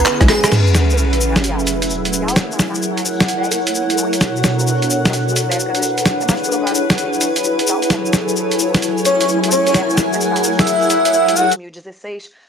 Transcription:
Already playing: analog synth pad B3 C#4 E4 G#4, ambient pad C#4 G#4 B4 E5
0.05 clap, cabasa
0.20 fm bass B1, synth stab G#3 B3 C#4 E4 G#4, kick, cross-stick, closed hi-hat, cabasa
0.28 digital synth lead G#4, cross-stick, open hi-hat
0.44 digital synth lead G#4, cross-stick, closed hi-hat, cabasa
0.52 analog synth pad F#3 C#4 E4 G#4 A4 B4, ambient pad E4, snare, closed hi-hat, crash, sub drop, cabasa
0.67 cabasa
0.75 snare, cabasa
0.90 ambient pad F#5, cabasa
0.98 cabasa
1.13 closed hi-hat, cabasa
1.21 cabasa
1.26 ambient pad G#5
1.36 snare, closed hi-hat, cabasa
1.44 closed hi-hat, cabasa
1.59 cabasa
1.67 closed hi-hat, cabasa
1.82 closed hi-hat, cabasa
1.90 cabasa
2.05 closed hi-hat, cabasa
2.13 analog synth pad A#4 C#5, cabasa
2.28 closed hi-hat, cabasa
2.36 snare, closed hi-hat, cabasa
2.51 cabasa
2.56 ambient pad A#4 C#5, snare, cabasa
2.74 cabasa
2.82 cabasa
2.97 closed hi-hat, cabasa
3.05 cabasa
3.20 snare, closed hi-hat, cabasa
3.28 closed hi-hat, cabasa
3.44 cabasa
3.52 closed hi-hat, cabasa
3.67 closed hi-hat, cabasa
3.75 cabasa
3.90 closed hi-hat, cabasa
3.98 cabasa
4.13 closed hi-hat, cabasa
4.21 analog synth pad B2 D4 F#4 A4, ambient pad D4, snare, closed hi-hat, cabasa
4.36 cabasa
4.43 ambient pad B4, snare, cabasa
4.59 cabasa
4.67 cabasa
4.82 closed hi-hat, cabasa
4.90 cabasa
5.05 snare, closed hi-hat, cabasa
5.13 closed hi-hat, cabasa
5.28 cabasa
5.36 closed hi-hat, cabasa
5.52 closed hi-hat, cabasa
5.59 cabasa
5.75 closed hi-hat, cabasa
5.83 cabasa
5.98 closed hi-hat, cabasa
6.05 analog synth pad E4 G#4 B4 C#5, ambient pad E4, snare, closed hi-hat, cabasa
6.21 cabasa
6.29 snare, cabasa
6.44 cabasa
6.52 cabasa
6.67 closed hi-hat, cabasa
6.75 cabasa
6.90 ambient pad C#5 G#5, snare, closed hi-hat, cabasa
6.98 closed hi-hat, cabasa
7.13 cabasa
7.21 closed hi-hat, cabasa
7.36 closed hi-hat, cabasa
7.44 cabasa
7.59 closed hi-hat, cabasa
7.67 cabasa
7.82 closed hi-hat, cabasa
7.90 analog synth pad F#3 E4 A4 C#5, snare, closed hi-hat, cabasa
8.05 cabasa
8.13 snare, cabasa
8.28 cabasa
8.36 cabasa
8.51 closed hi-hat, cabasa
8.59 cabasa
8.64 ambient pad F#5
8.74 snare, closed hi-hat, cabasa
8.82 closed hi-hat, cabasa
8.97 cabasa
9.05 digital synth lead C#5, closed hi-hat, cabasa
9.21 digital synth lead C#5, closed hi-hat, cabasa
9.28 cabasa
9.44 closed hi-hat, cabasa
9.51 analog synth pad G#4 A#4 C#5, digital synth lead C#5, cabasa
9.67 digital synth lead C#5, closed hi-hat, cabasa
9.74 snare, closed hi-hat, cabasa
9.90 cabasa
9.96 ambient pad A#4, snare, cabasa
10.13 cabasa
10.21 cabasa
10.36 closed hi-hat, cabasa
10.44 ambient pad C#5, cabasa
10.59 digital synth lead E5, snare, closed hi-hat, cabasa
10.67 closed hi-hat, cabasa
10.82 cabasa
10.90 closed hi-hat, cabasa
11.05 digital synth lead E5, closed hi-hat, cabasa
11.13 digital synth lead E5, cabasa
11.28 closed hi-hat, cabasa
11.36 digital synth lead F#5, cabasa
11.52 closed hi-hat, cabasa

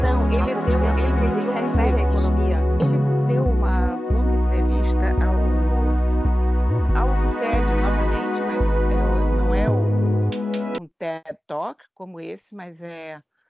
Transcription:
Already playing: analog synth pad E3 G#3 B3 C#4
0.03 808-style bass C#2, analog synth pad F#4
0.68 808-style bass C#2
1.75 808-style bass C#2
2.82 808-style bass C#3
3.46 808-style bass B1, analog synth pad D#4
4.10 808-style bass B1
5.18 808-style bass B1
6.25 808-style bass B1
6.68 808-style bass B2
6.78 808-style bass B1
6.89 808-style bass G#1, analog synth pad G#3 B3 D#4 F#4 B4
7.53 808-style bass G#1
8.60 808-style bass G#1
9.68 808-style bass G#2
10.32 synth texture C#4 B4 E5, analog synth pad C#4 E4 B4, closed hi-hat
10.54 closed hi-hat
10.75 closed hi-hat

